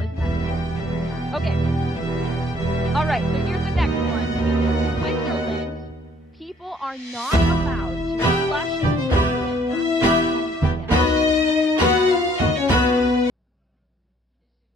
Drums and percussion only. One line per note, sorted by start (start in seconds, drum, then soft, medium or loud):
0.19 taiko soft
3.76 taiko medium
7.33 taiko loud
8.83 taiko mid soft
9.12 taiko medium
10.62 taiko mid medium
10.91 taiko loud
12.40 taiko mid medium
12.70 taiko loud